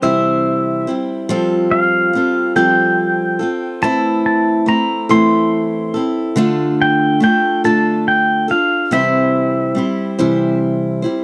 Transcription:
0.02 0.87 C3 medium
0.02 0.87 E3 medium
0.02 0.87 G3 medium
0.02 0.88 C4 medium
0.02 0.87 E4 medium
0.02 0.87 C5 medium
0.02 0.94 E5 medium
0.87 1.28 G3 soft
0.87 1.29 C4 soft
0.87 1.29 E4 soft
0.87 1.29 C5 medium
1.29 2.13 F3 medium
1.29 2.12 G3 medium
1.29 2.15 C4 medium
1.29 2.14 F4 loud
1.29 2.16 A4 loud
1.71 2.56 F5 medium
2.13 2.55 G3 medium
2.13 2.55 C4 medium
2.13 2.55 F4 medium
2.13 2.55 A4 medium
2.56 3.41 F3 medium
2.56 3.41 G3 medium
2.56 3.40 C4 medium
2.56 3.39 F4 medium
2.56 3.39 A4 medium
2.56 3.86 G5 medium
3.39 3.82 C4 soft
3.39 3.83 F4 soft
3.39 3.82 A4 medium
3.82 4.67 E3 medium
3.82 4.66 A3 medium
3.82 4.66 C4 medium
3.82 4.67 E4 medium
3.82 5.09 A4 medium
3.82 4.25 A5 loud
4.26 4.65 A5 loud
4.66 5.09 A3 medium
4.66 5.10 C4 medium
4.66 5.09 E4 medium
4.66 5.11 A#5 loud
5.09 5.95 E3 medium
5.09 5.95 A3 medium
5.09 5.95 C4 medium
5.09 5.94 E4 medium
5.09 5.93 A4 medium
5.09 6.01 C6 medium
5.94 6.37 C4 soft
5.94 6.37 E4 soft
5.94 6.36 A4 medium
6.36 7.21 D3 loud
6.36 7.19 A3 loud
6.36 7.21 D4 loud
6.36 7.22 F4 medium
6.36 7.22 A4 loud
6.82 7.20 G5 loud
7.20 7.63 A3 medium
7.20 7.64 D4 medium
7.20 7.64 F4 medium
7.20 7.63 A4 medium
7.20 7.65 G5 loud
7.64 8.50 D3 medium
7.64 8.50 A3 medium
7.64 8.49 D4 medium
7.64 8.48 F4 medium
7.64 8.47 A4 medium
7.64 8.08 A5 loud
8.08 8.47 G5 medium
8.48 8.92 D4 soft
8.48 8.91 F4 medium
8.48 8.91 A4 medium
8.48 8.94 F5 medium
8.91 9.76 C3 medium
8.91 9.76 E3 medium
8.91 9.73 G3 medium
8.91 9.75 C4 medium
8.91 9.76 E4 medium
8.91 9.77 C5 medium
8.91 10.58 E5 medium
9.75 10.18 G3 medium
9.75 10.18 C4 soft
9.75 10.18 E4 medium
9.75 10.17 C5 medium
10.19 11.05 C3 medium
10.19 11.05 E3 medium
10.19 11.05 G3 medium
10.19 11.04 C4 medium
10.19 11.03 E4 medium
10.19 11.01 C5 medium
11.02 11.24 G3 soft
11.02 11.24 C4 soft
11.02 11.24 E4 medium
11.02 11.24 C5 soft

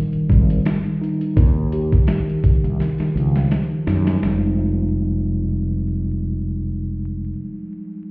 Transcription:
0.00 1.36 D#3 medium
0.00 0.29 G3 medium
0.13 muted fretless electric bass stroke soft
0.13 closed hi-hat soft
0.30 0.58 G#1 loud
0.30 1.37 G3 medium
0.30 kick medium
0.30 closed hi-hat medium
0.50 closed hi-hat medium
0.65 snare loud
0.65 closed hi-hat medium
1.01 1.37 D#4 medium
1.01 closed hi-hat medium
1.21 closed hi-hat medium
1.36 1.94 D#2 loud
1.36 2.07 D#3 medium
1.36 kick loud
1.36 closed hi-hat medium
1.72 4.23 G4 medium
1.72 closed hi-hat medium
1.92 kick medium
1.92 closed hi-hat medium
2.07 2.77 D#3 medium
2.07 snare loud
2.07 closed hi-hat medium
2.30 closed hi-hat soft
2.44 kick medium
2.44 closed hi-hat medium
2.64 2.77 C2 medium
2.64 closed hi-hat medium
2.79 4.22 D#3 medium
2.79 snare medium
2.79 closed hi-hat loud
2.98 muted fretless electric bass stroke soft
2.98 snare soft
2.98 closed hi-hat soft
3.15 3.44 C#2 medium
3.15 4.15 F3 medium
3.15 closed hi-hat medium
3.36 snare medium
3.36 closed hi-hat medium
3.51 snare medium
3.51 closed hi-hat medium
3.87 4.16 F#2 medium
3.87 4.22 D#4 medium
3.87 snare medium
3.87 closed hi-hat medium
4.07 snare medium
4.07 closed hi-hat medium
4.16 7.27 F3 medium
4.20 7.33 F1 medium
4.20 7.31 G3 medium
4.20 snare loud
4.24 7.35 G#3 medium
4.24 7.39 D#4 medium

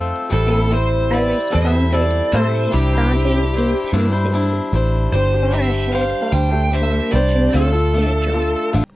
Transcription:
0.00 0.11 F2 loud
0.00 0.30 A3 medium
0.00 0.29 C4 medium
0.00 0.30 F4 medium
0.00 0.31 A4 medium
0.29 1.32 A1 medium
0.29 0.51 A2 medium
0.29 0.51 E3 medium
0.29 0.51 G3 medium
0.29 0.51 C4 medium
0.29 0.50 E4 medium
0.29 0.49 A4 medium
0.29 0.73 A4 loud
0.50 0.68 G3 soft
0.50 0.69 C4 soft
0.50 0.70 E4 medium
0.50 0.71 A4 medium
0.69 1.10 G3 medium
0.69 1.11 C4 medium
0.69 1.11 E4 medium
0.69 1.12 A4 medium
0.74 1.14 C5 medium
1.11 1.50 G3 medium
1.11 1.51 C4 medium
1.11 1.51 E4 medium
1.11 1.51 A4 medium
1.11 1.53 D5 medium
1.50 1.71 A2 medium
1.50 1.72 E3 medium
1.50 1.72 G3 medium
1.50 1.72 C4 medium
1.50 1.71 E4 medium
1.50 1.69 A4 medium
1.50 1.93 E5 loud
1.55 2.20 E2 medium
1.71 1.89 G3 soft
1.71 1.91 C4 soft
1.71 1.92 E4 soft
1.71 1.91 A4 medium
1.91 2.30 G3 medium
1.91 2.31 C4 medium
1.91 2.32 E4 medium
1.91 2.33 A4 medium
1.91 2.34 D5 loud
2.31 2.66 A2 medium
2.31 2.71 G3 medium
2.31 2.72 C4 medium
2.31 2.72 E4 medium
2.31 2.73 A4 medium
2.31 2.74 C5 medium
2.71 3.73 C2 medium
2.71 2.92 C3 medium
2.71 2.92 E3 medium
2.71 2.92 G3 medium
2.71 2.92 D4 medium
2.71 2.92 E4 medium
2.71 3.89 G4 medium
2.71 2.92 C5 medium
2.93 3.11 G3 soft
2.93 3.12 D4 medium
2.93 3.13 E4 medium
2.93 3.13 C5 medium
3.12 3.52 G3 medium
3.12 3.53 D4 medium
3.12 3.54 E4 medium
3.12 3.54 C5 medium
3.53 3.92 G3 medium
3.53 3.92 D4 medium
3.53 3.93 E4 medium
3.53 3.94 C5 medium
3.93 4.59 G2 medium
3.93 4.13 C3 medium
3.93 4.13 E3 medium
3.93 4.13 G3 medium
3.93 4.13 D4 medium
3.93 4.12 E4 loud
3.93 4.11 C5 medium
4.12 4.31 G3 soft
4.12 4.32 D4 medium
4.12 4.33 E4 medium
4.12 4.33 C5 medium
4.32 4.72 G3 medium
4.32 4.72 D4 medium
4.32 4.73 E4 medium
4.32 4.74 C5 medium
4.73 5.06 A1 medium
4.73 5.12 G3 medium
4.73 5.12 D4 medium
4.73 5.14 E4 medium
4.73 5.14 C5 medium
5.12 6.13 G1 medium
5.12 5.33 G3 medium
5.12 5.33 D4 medium
5.12 5.33 G4 medium
5.12 5.54 C5 medium
5.12 5.32 C5 medium
5.33 5.51 D4 soft
5.33 5.52 G4 medium
5.33 5.53 C5 medium
5.51 5.89 G3 medium
5.51 5.91 D4 medium
5.51 5.92 G4 medium
5.51 5.93 C5 medium
5.51 5.92 E5 medium
5.91 6.31 G3 medium
5.91 6.31 D4 medium
5.91 6.32 G4 medium
5.91 6.33 C5 medium
5.91 6.30 F5 medium
6.32 7.00 D2 medium
6.32 6.53 G3 medium
6.32 6.53 D4 medium
6.32 6.52 G4 medium
6.32 6.50 C5 medium
6.32 6.74 G5 loud
6.51 6.71 D4 soft
6.51 6.72 G4 soft
6.51 6.72 C5 medium
6.72 7.10 G3 medium
6.72 7.11 D4 medium
6.72 7.13 G4 medium
6.72 7.14 C5 medium
6.72 7.12 E5 medium
7.11 7.47 C2 loud
7.11 7.53 G3 medium
7.11 7.53 D4 medium
7.11 7.54 G4 medium
7.11 7.54 C5 medium
7.11 7.54 D5 medium
7.53 8.54 D2 medium
7.53 7.73 D3 medium
7.53 7.74 A3 medium
7.53 7.74 D4 medium
7.53 7.73 F4 medium
7.53 8.70 A4 medium
7.53 7.71 A4 medium
7.73 7.93 D4 soft
7.73 7.94 F4 soft
7.73 7.93 A4 medium
7.93 8.31 A3 medium
7.93 8.32 D4 medium
7.93 8.33 F4 medium
7.93 8.34 A4 medium
8.32 8.72 A3 medium
8.32 8.73 D4 medium
8.32 8.74 F4 medium
8.32 8.74 A4 medium
8.73 8.84 A1 medium
8.73 8.84 D3 medium
8.73 8.84 A3 medium
8.73 8.84 D4 medium
8.73 8.84 F4 medium
8.73 8.84 A4 medium

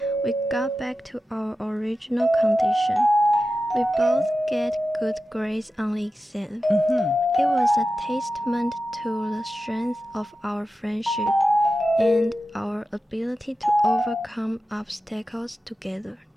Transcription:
0.00 0.67 C#5 medium
2.20 2.53 E5 medium
2.59 2.94 F#5 medium
2.96 3.31 G#5 medium
3.33 3.69 A#5 loud
3.70 3.90 F#5 medium
3.94 4.04 E5 medium
4.06 5.10 D#5 medium
6.63 6.96 D#5 medium
6.98 7.35 F5 medium
7.35 7.58 F#5 medium
7.58 7.69 G#5 medium
7.69 10.23 A#5 medium
11.06 11.27 A#5 medium
11.27 11.39 G5 medium
11.41 11.63 G#5 medium
11.65 11.76 F5 medium
11.80 12.01 E5 medium
12.00 12.08 A#4 medium
13.63 13.84 G#5 medium
13.85 13.96 F#5 medium
13.99 14.12 F5 medium

